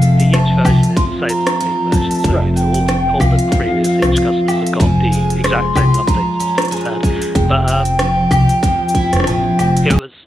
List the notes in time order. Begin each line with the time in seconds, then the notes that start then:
Already playing: F1 F2 F3 F5
0.01 A3, shaker
0.20 closed hi-hat, shaker
0.33 F3 A5, cross-stick, closed hi-hat, shaker
0.64 C2 F4, kick, low woodblock, shaker
0.83 closed hi-hat, shaker
0.96 F2 C6, kick, closed hi-hat, shaker
1.29 C4 A#5, closed hi-hat, shaker
1.47 cross-stick, closed hi-hat, shaker
1.61 F3, closed hi-hat, shaker
1.92 A3 A5, kick, shaker
2.11 closed hi-hat, shaker
2.14 shaker
2.18 shaker
2.21 shaker
2.23 F1 F2, kick, closed hi-hat, shaker
2.25 shaker
2.56 A3 G5, shaker
2.74 closed hi-hat, shaker
2.88 F3, cross-stick, closed hi-hat, shaker
3.20 C2 F4 F5, kick, low woodblock, shaker
3.39 closed hi-hat, shaker
3.52 F2, kick, closed hi-hat, shaker
3.84 C4, closed hi-hat, shaker
4.02 C2, cross-stick, closed hi-hat, shaker
4.15 F3 F5, closed hi-hat, shaker
4.48 A3, low woodblock, shaker
4.67 closed hi-hat, shaker
4.79 F1 F3 A#5, kick, closed hi-hat, shaker
4.83 G#5
5.12 G#3, shaker
5.30 closed hi-hat, shaker
5.43 G#3 C6, cross-stick, closed hi-hat, shaker
5.75 C2 F4, kick, low woodblock, shaker
5.94 closed hi-hat, shaker
6.07 F3 A#5, kick, closed hi-hat, shaker
6.40 C#4, closed hi-hat, shaker
6.58 cross-stick, closed hi-hat, shaker
6.62 closed hi-hat
6.65 closed hi-hat
6.68 G#3 A#5, closed hi-hat
6.72 G#5, closed hi-hat, shaker
6.77 closed hi-hat
6.81 closed hi-hat
6.85 closed hi-hat
7.03 G#3, kick, shaker
7.22 closed hi-hat, shaker
7.34 F1 F2 G5, kick, closed hi-hat, shaker
7.67 C4, closed hi-hat, shaker
7.85 closed hi-hat, shaker
7.99 F3, cross-stick, closed hi-hat, shaker
8.31 C2 G4, kick, closed hi-hat, low woodblock, shaker
8.49 closed hi-hat, shaker
8.63 F2, kick, closed hi-hat, shaker
8.89 shaker
8.95 E4, kick, closed hi-hat
9.13 F1, cross-stick, closed hi-hat, shaker
9.16 cross-stick
9.20 cross-stick
9.24 A#1 F3 A5, cross-stick, closed hi-hat, shaker
9.29 G5
9.58 F1 C4, closed hi-hat, low woodblock, shaker
9.77 closed hi-hat, shaker
9.90 F1 F2 A5, kick, closed hi-hat, shaker